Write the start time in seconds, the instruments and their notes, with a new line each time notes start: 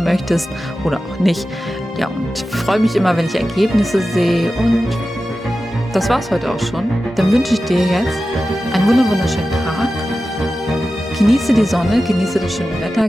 Already playing: french horn section C4 G4, viola section C5, violin section F5 F6, felt piano D#6
0.06 cello section C2, synth arpeggio sound G3, viola section C4
0.19 double bass section C2, cello section C2, synth arpeggio sound C3, viola section G3, violin section D#5 D#6
0.34 cello section C2, synth arpeggio sound D#3, viola section C4
0.48 cello section C2, double bass section C2, synth arpeggio sound D#3, viola section D#4
0.63 cello section C2, synth arpeggio sound C3, viola section G3
0.78 double bass section C2, cello section C2, synth arpeggio sound D#3, viola section C4, violin section A#4 A#5
0.93 cello section C2, synth arpeggio sound D#3, viola section D#4
1.07 cello section C2, double bass section C2, synth arpeggio sound C3, viola section G3, violin section C5 C6
1.22 violin section A#4 A#5
1.36 cello section C2, double bass section C2, synth arpeggio sound C3, viola section G3, violin section C5 C6
1.50 cello section C2, synth arpeggio sound D#3, viola section C4
1.65 cello section C2, double bass section C2, synth arpeggio sound D#3, viola section D#4
1.79 cello section C2, synth arpeggio sound C3, viola section G3
1.94 double bass section C2, cello section C2, synth arpeggio sound D#3, viola section C4
2.09 cello section C2, synth arpeggio sound D#3, viola section D#4
2.23 double bass section C2, cello section C2, synth arpeggio sound C3, viola section G3
2.38 cello section C2, synth arpeggio sound G3, viola section C4
2.52 double bass section A#1, cello section A#2, viola section C#3 F4, synth arpeggio sound A#3, french horn section A#3 A#4, violin section C#5 C#6, felt piano F6
2.67 cello section A#2, viola section F3, synth arpeggio sound C#4
2.82 double bass section A#1, cello section A#2, viola section A#3, synth arpeggio sound C#4
2.96 cello section A#2, viola section C#3, synth arpeggio sound A#3
3.10 double bass section A#1, cello section A#2, viola section F3, synth arpeggio sound C#4, violin section D#5 D#6
3.26 cello section A#2, viola section A#3, synth arpeggio sound C#4
3.39 double bass section A#1, cello section A#2, viola section C#3, synth arpeggio sound A#3, violin section C#5 C#6
3.54 violin section F5 F6
3.69 double bass section A#1, cello section A#2, viola section C#3, synth arpeggio sound A#3, violin section D#5 D#6
3.84 cello section A#2, viola section F3, synth arpeggio sound C#4
3.97 double bass section A#1, cello section A#2, viola section A#3, synth arpeggio sound C#4, felt piano G#6
4.13 cello section A#2, viola section C#3, synth arpeggio sound A#3
4.27 double bass section A#1, cello section A#2, viola section F3, synth arpeggio sound C#4
4.42 cello section A#2, viola section A#3, synth arpeggio sound C#4
4.56 double bass section A#1, cello section A#2, viola section C#3, synth arpeggio sound A#3
4.71 cello section A#2, viola section F3, synth arpeggio sound F4
4.85 double bass section A#1, cello section A#2, viola section C#3, synth arpeggio sound A#3, violin section C#5 C#6
4.99 cello section A#2, viola section F3, synth arpeggio sound C#4
5.15 double bass section A#1, cello section A#2, viola section A#3, synth arpeggio sound C#4
5.29 cello section A#2, viola section C#3, synth arpeggio sound A#3
5.44 double bass section A#1, cello section A#2, viola section F3, synth arpeggio sound C#4, violin section G#4 G#5
5.58 cello section A#2, viola section A#3, synth arpeggio sound C#4
5.72 double bass section A#1, cello section A#2, viola section C#3, synth arpeggio sound A#3, violin section A#4 A#5
5.88 violin section G#4 G#5
6.01 double bass section A#1, cello section A#2, viola section C#3, synth arpeggio sound A#3, violin section A#4 A#5, felt piano G5 G6
6.17 cello section A#2, viola section F3, synth arpeggio sound C#4
6.31 double bass section A#1, cello section A#2, viola section A#3, synth arpeggio sound C#4
6.46 cello section A#2, viola section C#3, synth arpeggio sound A#3
6.60 double bass section A#1, cello section A#2, viola section F3, synth arpeggio sound C#4
6.75 cello section A#2, viola section A#3, synth arpeggio sound C#4
6.89 double bass section A#1, cello section A#2, viola section C#3, synth arpeggio sound A#3
7.04 cello section A#2, viola section F3, synth arpeggio sound F4
7.17 double bass section D#2, cello section D#2, viola section D#3 G4, synth arpeggio sound D#3, french horn section A#3 A#4, violin section D#5 D#6
7.32 cello section D#2, viola section G3, synth arpeggio sound G3
7.47 cello section D#2, double bass section D#2, synth arpeggio sound G3, viola section A#3
7.61 cello section D#2, viola section D#3, synth arpeggio sound D#3
7.75 double bass section D#2, cello section D#2, viola section G3, synth arpeggio sound G3, violin section A#5 A#6
7.90 cello section D#2, synth arpeggio sound G3, viola section A#3
8.04 double bass section D#2, cello section D#2, viola section D#3, synth arpeggio sound D#3, violin section G5 G6, felt piano A#6
8.19 violin section G#5 G#6
8.33 double bass section D#2, cello section D#2, viola section D#3, synth arpeggio sound D#3, violin section G5 G6
8.48 cello section D#2, viola section G3, synth arpeggio sound G3
8.63 cello section D#2, double bass section D#2, synth arpeggio sound G3, viola section A#3
8.78 cello section D#2, viola section D#3, synth arpeggio sound D#3
8.91 cello section D#2, double bass section D#2, viola section G3, synth arpeggio sound G3
9.07 cello section D#2, synth arpeggio sound G3, viola section A#3
9.21 cello section D#2, double bass section D#2, viola section D#3, synth arpeggio sound D#3
9.36 cello section D#2, viola section G3, synth arpeggio sound A#3
9.50 cello section D#2, double bass section D#2, synth arpeggio sound D#3, viola section D#3, violin section G5 G6
9.65 cello section D#2, synth arpeggio sound G3, viola section G3
9.80 cello section D#2, double bass section D#2, synth arpeggio sound G3, viola section A#3, felt piano G5 G6
9.94 cello section D#2, synth arpeggio sound D#3, viola section D#3
10.08 cello section D#2, double bass section D#2, synth arpeggio sound G3, viola section G3
10.23 cello section D#2, synth arpeggio sound G3, viola section A#3
10.37 cello section D#2, double bass section D#2, synth arpeggio sound D#3, viola section D#3
10.67 cello section D#2, double bass section D#2, viola section D#3, synth arpeggio sound D#3, violin section D#5 D#6
10.81 cello section D#2, viola section G3, synth arpeggio sound G3
10.96 cello section D#2, double bass section D#2, synth arpeggio sound G3, viola section A#3
11.10 cello section D#2, viola section D#3, synth arpeggio sound D#3
11.25 cello section D#2, double bass section D#2, viola section G3, synth arpeggio sound G3
11.39 cello section D#2, synth arpeggio sound G3, viola section A#3
11.53 cello section D#2, double bass section D#2, viola section D#3, synth arpeggio sound D#3
11.68 cello section D#2, viola section G3, synth arpeggio sound A#3
11.83 double bass section F1, cello section F2, viola section C3 F4, synth arpeggio sound F3, french horn section C4 A4, violin section F5 F6
11.97 cello section F2, viola section F3, synth arpeggio sound A3
12.13 double bass section F1, cello section F2, viola section A3, synth arpeggio sound A3
12.26 cello section F2, viola section C3, synth arpeggio sound F3
12.41 double bass section F1, cello section F2, viola section F3, synth arpeggio sound A3, violin section C#5 C#6
12.56 cello section F2, viola section A3, synth arpeggio sound A3
12.70 double bass section F1, cello section F2, viola section C3, synth arpeggio sound F3, violin section D#5 D#6
12.86 violin section C#5 C#6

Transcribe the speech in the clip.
möchtest oder auch nicht. Ja, und freue mich immer, wenn ich Ergebnisse sehe und das war's heute auch schon. Dann wünsche ich dir jetzt einen wunderschönen Tag. Genieße die Sonne, genieße das schöne Wetter,